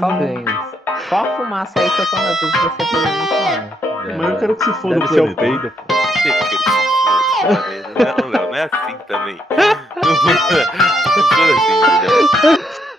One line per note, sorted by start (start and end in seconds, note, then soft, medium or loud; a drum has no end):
0.10 0.24 C4 soft
0.10 0.24 G4 medium
0.10 0.23 A4 medium
0.10 0.23 D#5 medium
0.36 muted clean electric guitar stroke soft
0.47 0.66 C4 medium
0.47 0.62 G4 medium
0.47 0.61 A4 medium
0.47 0.60 D#5 medium
0.61 muted clean electric guitar stroke soft
0.73 muted clean electric guitar stroke soft
0.87 0.97 C4 medium
0.87 0.98 G4 medium
0.87 0.99 A4 medium
0.87 0.99 D#5 medium
0.99 muted clean electric guitar stroke soft
1.13 muted clean electric guitar stroke soft
1.24 1.48 C4 medium
1.24 1.49 G4 medium
1.24 1.49 A4 medium
1.24 1.49 D#5 loud
1.50 muted clean electric guitar stroke soft
1.65 muted clean electric guitar stroke soft
1.76 1.96 C4 medium
1.76 1.96 E4 medium
1.76 1.96 A#4 medium
1.76 2.14 D#5 loud
1.76 1.97 D#5 medium
2.02 muted clean electric guitar stroke medium
2.17 2.31 C4 soft
2.17 2.30 E4 medium
2.17 2.30 A#4 medium
2.17 2.30 D#5 medium
2.17 2.55 E5 loud
2.43 muted clean electric guitar stroke soft
2.53 2.73 C4 medium
2.53 2.68 E4 medium
2.53 2.68 A#4 medium
2.53 2.61 C5 loud
2.53 2.67 D#5 medium
2.68 muted clean electric guitar stroke soft
2.80 3.05 A#4 loud
2.80 muted clean electric guitar stroke soft
2.94 3.04 C4 medium
2.94 3.05 E4 medium
2.94 3.05 A#4 medium
2.94 3.05 D#5 medium
3.05 3.54 G4 medium
3.05 muted clean electric guitar stroke soft
3.20 muted clean electric guitar stroke soft
3.31 3.55 C4 medium
3.31 3.55 E4 medium
3.31 3.56 A#4 medium
3.31 3.56 D#5 medium
3.57 muted clean electric guitar stroke soft
3.71 muted clean electric guitar stroke soft
3.83 4.02 C4 medium
3.83 4.02 E4 medium
3.83 4.03 A#4 medium
3.83 4.03 D#5 medium
4.09 muted clean electric guitar stroke soft
4.23 4.37 C4 medium
4.23 4.37 E4 medium
4.23 4.37 A#4 medium
4.23 4.36 D#5 medium
4.50 muted clean electric guitar stroke medium
4.61 4.80 C4 medium
4.61 4.75 E4 medium
4.61 4.75 A#4 loud
4.61 4.74 D#5 loud
4.75 muted clean electric guitar stroke soft
4.86 muted clean electric guitar stroke soft
5.01 5.12 C4 medium
5.01 5.12 E4 medium
5.01 5.13 A#4 medium
5.01 5.13 D#5 medium
5.13 muted clean electric guitar stroke soft
5.27 muted clean electric guitar stroke soft
5.38 5.62 C4 medium
5.38 5.62 E4 medium
5.38 5.62 A#4 loud
5.38 5.63 D#5 loud
5.64 muted clean electric guitar stroke soft
5.78 muted clean electric guitar stroke soft
5.89 6.09 C4 medium
5.89 6.09 G4 medium
5.89 6.09 A4 medium
5.89 6.03 C5 loud
5.89 6.10 D#5 medium
6.04 6.16 D#5 loud
6.15 6.41 F5 loud
6.15 muted clean electric guitar stroke medium
6.29 6.43 C4 medium
6.29 6.43 G4 medium
6.29 6.43 A4 medium
6.29 6.43 D#5 medium
6.42 6.68 D#5 medium
6.55 muted clean electric guitar stroke soft
6.66 6.86 C4 medium
6.66 6.81 G4 medium
6.66 6.81 A4 loud
6.66 7.41 C5 medium
6.66 6.80 D#5 medium
6.81 muted clean electric guitar stroke soft
6.93 muted clean electric guitar stroke soft
7.07 7.17 C4 medium
7.07 7.18 G4 medium
7.07 7.18 A4 medium
7.07 7.19 D#5 medium
7.18 muted clean electric guitar stroke soft
7.32 muted clean electric guitar stroke medium
7.44 7.68 C4 medium
7.44 7.68 G4 medium
7.44 7.69 A4 loud
7.44 7.69 D#5 loud
7.70 muted clean electric guitar stroke soft
7.84 muted clean electric guitar stroke soft
7.96 8.15 C4 medium
7.96 8.15 G4 medium
7.96 8.16 A4 medium
7.96 8.16 D#5 loud
8.22 muted clean electric guitar stroke medium
8.36 8.50 C4 medium
8.36 8.50 G4 medium
8.36 8.49 A4 medium
8.36 8.49 D#5 medium
8.61 muted clean electric guitar stroke soft
8.73 8.94 C4 medium
8.73 8.88 G4 medium
8.73 8.87 A4 medium
8.73 8.87 D#5 loud
8.88 muted clean electric guitar stroke soft
9.00 muted clean electric guitar stroke soft
9.14 9.24 C4 medium
9.14 9.25 G4 medium
9.14 9.25 A4 medium
9.14 9.25 D#5 medium
9.25 muted clean electric guitar stroke soft
9.39 muted clean electric guitar stroke soft
9.51 9.75 C4 medium
9.51 9.75 G4 medium
9.51 9.75 A4 loud
9.51 9.75 D#5 loud
9.77 muted clean electric guitar stroke soft
9.91 muted clean electric guitar stroke soft
10.03 10.28 D5 loud
10.28 10.47 C4 loud
10.28 10.48 F4 medium
10.28 10.48 A4 loud
10.28 10.54 D#5 loud
10.28 10.48 E5 loud
10.54 10.61 F5 medium
10.54 muted clean electric guitar stroke soft
10.68 muted clean electric guitar stroke soft
10.79 10.99 C4 medium
10.79 10.94 F4 medium
10.79 10.94 A4 medium
10.79 10.93 E5 loud
10.79 11.06 F5 loud
10.94 muted clean electric guitar stroke soft
11.05 11.33 D5 loud
11.05 muted clean electric guitar stroke soft
11.31 11.47 C4 medium
11.31 11.45 F4 medium
11.31 11.44 A4 medium
11.31 11.57 C5 loud
11.31 11.44 E5 medium
11.45 muted clean electric guitar stroke medium
11.58 11.95 A4 loud
11.71 muted clean electric guitar stroke soft
11.82 12.02 C4 loud
11.82 11.97 F4 medium
11.82 11.96 A4 loud
11.82 11.97 F5 loud
11.97 muted clean electric guitar stroke medium
12.08 12.33 D5 loud
12.34 12.55 C4 medium
12.34 12.55 F4 medium
12.34 12.55 A4 loud
12.34 12.56 D#5 loud
12.34 12.56 E5 medium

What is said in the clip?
Só ganhos. Só a fumaça aí que eu tô na dúvida se é poluente ou não. É, Mas eu quero que se foda Deve o ser planeta. o peido, pô. Eu quero que se foda o planeta. Não, Léo, não é assim também. Não, não funciona assim, entendeu? Né?